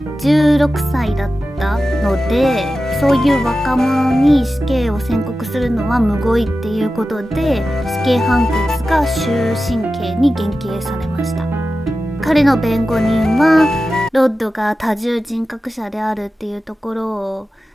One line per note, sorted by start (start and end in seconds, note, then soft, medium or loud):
0.00 0.18 A#1 medium
0.06 0.33 G3 medium
0.06 0.33 G4 medium
0.06 0.33 A#4 medium
0.22 1.01 D2 medium
0.39 0.67 D3 medium
0.39 0.67 D4 medium
0.39 0.67 D5 medium
0.74 1.01 F3 medium
0.74 1.01 F4 medium
0.74 1.01 A4 medium
1.06 1.38 G1 medium
1.06 1.34 F3 medium
1.06 1.35 F4 medium
1.06 1.35 G4 medium
1.41 1.56 B1 medium
1.41 1.55 D3 medium
1.41 1.55 D4 medium
1.41 1.55 D5 medium
1.57 2.36 C2 medium
1.57 1.85 F3 medium
1.57 1.85 F4 medium
1.57 1.86 G4 medium
1.75 2.09 B2 medium
1.75 2.11 D5 medium
1.92 2.19 E3 medium
1.92 2.20 E4 medium
1.92 2.20 E5 medium
2.08 2.41 C3 medium
2.08 2.43 E5 medium
2.25 2.39 G3 medium
2.25 2.39 G4 medium
2.25 2.39 B4 medium
2.41 2.89 C2 medium
2.41 2.69 E3 medium
2.41 2.78 E3 medium
2.41 2.69 E4 medium
2.41 2.70 E5 medium
2.41 2.77 G5 medium
2.75 3.12 C3 medium
2.75 3.03 G3 medium
2.75 3.03 G4 medium
2.75 3.04 B4 medium
2.75 3.11 E5 medium
2.92 3.71 G1 medium
3.09 3.37 F3 medium
3.09 3.27 A3 medium
3.09 3.37 F4 medium
3.09 3.37 F5 medium
3.09 3.26 C6 medium
3.27 3.43 G3 medium
3.27 3.43 B5 loud
3.43 3.75 F3 medium
3.43 3.71 B3 medium
3.43 3.71 B4 medium
3.43 3.71 D5 medium
3.43 3.75 A5 medium
3.76 4.08 G2 medium
3.76 4.41 D3 medium
3.76 4.04 B3 medium
3.76 4.05 B4 medium
3.76 4.05 D5 medium
3.76 4.41 G5 medium
4.10 4.26 D2 medium
4.10 4.24 F3 medium
4.10 4.25 F4 medium
4.10 4.25 F5 medium
4.27 5.06 C2 loud
4.27 4.55 B3 medium
4.27 4.55 B4 medium
4.27 4.55 D5 medium
4.60 4.89 E3 medium
4.60 4.89 E4 medium
4.60 4.89 E5 medium
4.95 5.09 G3 medium
4.95 5.09 G4 medium
4.95 5.09 B4 medium
5.11 5.59 G2 medium
5.11 5.39 E3 medium
5.11 5.40 E4 medium
5.11 5.40 E5 medium
5.45 5.73 G3 medium
5.45 5.74 G4 medium
5.45 5.74 B4 medium
5.62 6.41 C2 loud
5.78 6.07 E3 medium
5.78 6.07 E4 medium
5.78 6.07 E5 medium
6.13 6.41 G3 medium
6.13 6.41 G4 medium
6.13 6.41 B4 medium
6.46 6.78 E2 medium
6.46 6.74 G3 medium
6.46 6.75 G4 medium
6.46 6.75 B4 medium
6.80 6.95 E3 medium
6.80 6.95 E4 medium
6.80 6.95 E5 medium
6.97 7.25 G3 medium
6.97 7.25 G4 medium
6.97 7.26 B4 medium
7.30 7.79 C2 medium
7.30 7.59 E3 medium
7.30 7.59 E4 medium
7.30 7.59 E5 medium
7.42 7.52 B2 medium
7.42 7.51 D#5 medium
7.49 7.83 C3 medium
7.49 7.83 E5 medium
7.65 7.93 G3 medium
7.65 7.93 G4 medium
7.65 7.93 B4 medium
7.82 8.29 G2 medium
7.82 8.17 E3 medium
7.82 8.20 G5 medium
7.99 8.13 G3 medium
7.99 8.13 G4 medium
7.99 8.13 B4 medium
8.15 8.50 E3 medium
8.15 8.43 G3 medium
8.15 8.43 G4 medium
8.15 8.43 B4 medium
8.15 8.50 A5 loud
8.32 9.11 C2 medium
8.49 8.63 E3 medium
8.49 8.66 G3 medium
8.49 8.63 E4 medium
8.49 8.63 E5 medium
8.49 8.66 B5 medium
8.66 8.80 E3 medium
8.66 8.75 E3 medium
8.66 8.80 E4 medium
8.66 8.80 E5 medium
8.66 8.74 A5 loud
8.83 9.00 E3 medium
8.83 9.11 G3 medium
8.83 9.11 G4 medium
8.83 9.11 A#4 medium
8.83 9.00 G5 medium
9.01 9.16 C3 medium
9.01 9.17 E5 medium
9.16 9.64 G2 medium
9.16 9.81 C3 medium
9.16 9.44 E3 medium
9.16 9.44 E4 medium
9.16 9.44 E5 medium
9.16 9.81 E5 medium
9.51 9.78 G3 medium
9.51 9.79 G4 medium
9.51 9.79 A#4 medium
9.68 10.46 F2 loud
9.83 9.98 F3 medium
9.83 9.98 F4 medium
9.83 9.98 F5 medium
10.01 10.29 F3 medium
10.01 10.29 F4 medium
10.01 10.30 F5 medium
10.35 10.63 A3 medium
10.35 10.63 A4 medium
10.35 10.63 C5 medium
10.52 10.99 C2 medium
10.68 10.82 A3 medium
10.68 10.82 A4 medium
10.68 10.83 C5 medium
10.85 11.13 A3 medium
10.85 11.13 A4 medium
10.85 11.13 C5 medium
11.02 11.81 E2 medium
11.18 11.33 E3 medium
11.18 11.33 E4 medium
11.18 11.33 E5 medium
11.35 11.50 E3 medium
11.35 11.50 E4 medium
11.35 11.50 E5 medium
11.52 11.80 G#3 medium
11.52 11.80 G#4 medium
11.52 11.81 B4 medium
11.86 12.34 B1 medium
11.86 12.14 E3 medium
11.86 12.14 E4 medium
11.86 12.14 E5 medium
12.20 12.48 G#3 medium
12.20 12.48 G#4 medium
12.20 12.48 B4 medium
12.38 13.17 A1 loud
12.53 12.68 E3 medium
12.53 12.68 E4 medium
12.53 12.68 E5 medium
12.70 12.99 E3 medium
12.70 12.99 E4 medium
12.70 12.99 E5 medium
12.90 13.25 C3 medium
12.90 13.27 E5 medium
13.04 13.32 G3 medium
13.04 13.33 G4 medium
13.04 13.33 A4 medium
13.22 13.69 E2 medium
13.22 13.56 E3 medium
13.22 13.58 G5 medium
13.39 13.53 G3 medium
13.39 13.53 G4 medium
13.39 13.53 A4 medium
13.56 13.88 E3 medium
13.56 13.84 G3 medium
13.56 13.84 G4 medium
13.56 13.84 A4 medium
13.56 13.89 A5 loud
13.72 14.09 A#1 loud
13.90 14.04 F3 medium
13.90 14.08 G3 medium
13.90 14.04 F4 medium
13.90 14.04 F5 medium
13.90 14.09 B5 loud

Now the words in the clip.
16歳だったのでそういう若者に死刑を宣告するのはむごいっていうことで死刑判決が終身刑に減刑されました。彼の弁護人はロッドが多重人格者であるっていうところを